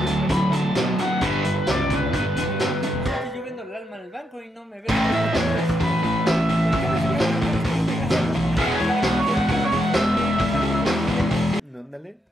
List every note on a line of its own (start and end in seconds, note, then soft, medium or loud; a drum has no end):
0.00 0.21 D2 medium
0.00 0.31 A5 medium
0.06 0.27 D3 medium
0.06 0.28 F#3 medium
0.06 closed hi-hat medium
0.29 0.67 D3 medium
0.29 0.50 D3 medium
0.29 0.51 F#3 medium
0.29 0.53 B5 loud
0.29 kick loud
0.29 closed hi-hat medium
0.52 0.73 D3 medium
0.52 0.73 F#3 medium
0.52 1.00 A5 medium
0.52 closed hi-hat medium
0.75 0.94 B2 medium
0.75 0.96 D3 medium
0.75 0.96 F#3 medium
0.75 snare loud
0.75 closed hi-hat medium
0.98 1.20 D3 medium
0.98 1.20 F#3 medium
0.98 1.23 F#5 medium
0.98 closed hi-hat medium
1.21 1.59 G1 loud
1.21 1.43 G2 medium
1.21 1.44 D3 medium
1.21 1.44 G3 medium
1.21 1.70 B4 medium
1.21 kick loud
1.21 closed hi-hat medium
1.44 1.65 G2 medium
1.44 1.65 D3 medium
1.44 closed hi-hat medium
1.67 2.13 C#2 medium
1.67 1.89 G2 medium
1.67 1.89 D3 medium
1.67 1.93 D5 medium
1.67 snare loud
1.67 closed hi-hat medium
1.90 2.12 G2 medium
1.90 2.12 D3 medium
1.90 4.41 B4 medium
1.90 kick medium
1.90 closed hi-hat medium
2.13 2.32 G2 medium
2.13 2.35 G2 medium
2.13 2.35 D3 medium
2.13 kick loud
2.13 closed hi-hat medium
2.36 2.45 E1 medium
2.36 2.58 G2 medium
2.36 2.58 D3 medium
2.36 closed hi-hat medium
2.48 2.66 G2 medium
2.59 2.81 G2 medium
2.59 2.81 D3 medium
2.59 snare medium
2.59 closed hi-hat medium
2.83 3.04 G2 medium
2.83 3.04 D3 medium
2.83 closed hi-hat medium
2.93 3.03 E1 medium
3.06 kick loud
3.06 crash medium
4.89 5.08 A1 medium
4.89 5.10 A2 medium
4.89 5.10 E3 medium
4.89 5.11 A3 medium
4.89 kick loud
4.89 crash loud
5.11 5.32 A2 medium
5.11 5.22 A2 medium
5.11 5.32 E3 medium
5.11 5.36 E5 medium
5.11 open hi-hat soft
5.33 5.54 E2 medium
5.33 5.55 A2 medium
5.33 5.55 E3 medium
5.33 5.57 C#5 medium
5.33 snare loud
5.33 open hi-hat medium
5.57 5.78 A2 medium
5.57 5.79 E3 medium
5.57 5.80 B4 medium
5.57 open hi-hat soft
5.69 kick medium
5.80 5.90 F#2 medium
5.80 6.01 A2 medium
5.80 6.01 E3 medium
5.80 6.04 B4 medium
5.80 kick medium
5.80 open hi-hat medium
6.03 6.14 A1 medium
6.03 6.24 A2 medium
6.03 6.24 E3 medium
6.03 6.27 B4 medium
6.03 open hi-hat soft
6.26 6.75 A1 medium
6.26 6.47 A2 medium
6.26 6.48 E3 medium
6.26 7.17 E5 medium
6.26 snare loud
6.26 open hi-hat medium
6.49 6.70 A2 medium
6.49 6.71 E3 medium
6.49 open hi-hat medium
6.72 6.94 A2 medium
6.72 6.94 E3 medium
6.72 kick loud
6.72 open hi-hat medium
6.85 7.13 F#1 medium
6.96 7.17 A2 medium
6.96 7.17 E3 medium
6.96 open hi-hat soft
7.19 7.40 A2 medium
7.19 7.57 A2 loud
7.19 7.39 E3 medium
7.19 snare loud
7.19 open hi-hat medium
7.31 snare soft
7.42 7.63 A2 medium
7.42 7.63 E3 medium
7.42 kick medium
7.42 open hi-hat medium
7.53 kick medium
7.64 7.83 A1 medium
7.64 7.86 A2 medium
7.64 7.86 E3 medium
7.64 kick medium
7.64 open hi-hat medium
7.88 8.09 A2 medium
7.88 8.09 E3 medium
7.88 open hi-hat medium
8.00 8.18 F#1 medium
8.10 8.32 A2 medium
8.10 8.32 E3 medium
8.10 snare medium
8.10 open hi-hat medium
8.23 8.32 E2 medium
8.33 8.58 B1 medium
8.33 8.55 A2 medium
8.33 8.55 E3 medium
8.33 open hi-hat medium
8.57 8.75 E1 medium
8.57 8.79 E3 medium
8.57 8.79 G#3 medium
8.57 8.79 B3 medium
8.57 8.73 F#5 loud
8.57 kick loud
8.57 open hi-hat medium
8.72 8.87 C#5 medium
8.80 8.89 E2 medium
8.80 9.01 E3 medium
8.80 9.01 G#3 loud
8.80 open hi-hat soft
8.88 9.02 F#5 medium
9.02 9.21 B1 medium
9.02 9.24 E3 medium
9.02 9.24 G#3 medium
9.02 9.18 F#5 medium
9.02 snare loud
9.02 open hi-hat medium
9.18 9.33 C#5 medium
9.26 9.47 E3 medium
9.26 9.48 G#3 medium
9.26 open hi-hat medium
9.33 9.46 F#5 medium
9.33 kick medium
9.47 9.58 C#2 medium
9.47 9.70 E3 medium
9.47 9.70 G#3 medium
9.47 9.63 F#5 medium
9.47 kick medium
9.47 open hi-hat medium
9.65 9.79 C#5 loud
9.72 9.81 E1 medium
9.72 9.92 E3 medium
9.72 9.93 G#3 medium
9.72 open hi-hat medium
9.78 9.93 F#5 medium
9.93 10.41 E1 medium
9.93 10.15 E3 medium
9.93 10.15 G#3 medium
9.93 10.84 E5 loud
9.93 snare loud
9.93 open hi-hat medium
10.17 10.37 E3 medium
10.17 10.37 G#3 medium
10.17 open hi-hat medium
10.38 10.60 E3 medium
10.38 10.60 G#3 medium
10.38 kick loud
10.38 open hi-hat medium
10.51 10.80 C#2 medium
10.61 10.83 E3 medium
10.61 10.83 G#3 medium
10.61 open hi-hat soft
10.85 11.23 E2 loud
10.85 11.06 E3 medium
10.85 11.06 G#3 medium
10.85 snare loud
10.85 open hi-hat medium
10.97 snare soft
11.07 11.29 E3 medium
11.07 11.29 G#3 medium
11.07 kick medium
11.07 open hi-hat medium
11.20 kick medium
11.31 11.50 E1 medium
11.31 11.52 E3 medium
11.31 11.52 G#3 medium
11.31 kick medium
11.31 open hi-hat medium
11.53 11.60 E3 medium
11.53 11.60 G#3 medium
11.53 open hi-hat medium